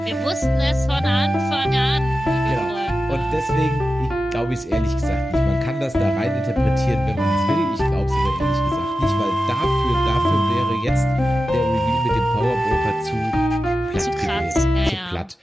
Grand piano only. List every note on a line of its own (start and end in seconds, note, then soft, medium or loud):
0.11 0.35 D4 medium
0.42 0.90 C4 medium
1.03 1.27 D4 medium
1.34 1.58 E4 medium
1.65 2.12 G4 medium
2.26 2.50 E4 medium
2.57 2.80 F4 medium
2.87 3.35 F4 medium
3.49 3.73 A4 medium
3.80 4.04 G4 medium
4.10 4.58 F4 medium
4.72 4.96 E4 medium
5.03 5.26 D4 medium
5.34 5.81 E4 medium
5.95 6.19 E4 medium
6.25 6.49 D4 medium
6.56 7.04 C4 medium
7.17 7.41 D4 medium
7.49 7.72 E4 medium
7.79 8.27 G4 medium
8.40 8.64 D4 medium
8.72 8.95 E4 medium
9.02 9.50 E4 medium
9.63 9.87 G4 medium
9.94 10.18 F4 medium
10.25 10.73 E4 medium
10.87 11.11 D4 medium
11.18 11.42 C4 medium
11.48 11.96 C5 medium
12.09 12.33 A#4 medium
12.40 12.64 G4 medium
12.71 13.19 G4 medium
13.33 13.57 D#4 medium
13.64 13.87 F4 medium
13.94 14.41 G4 medium
14.56 14.79 E4 medium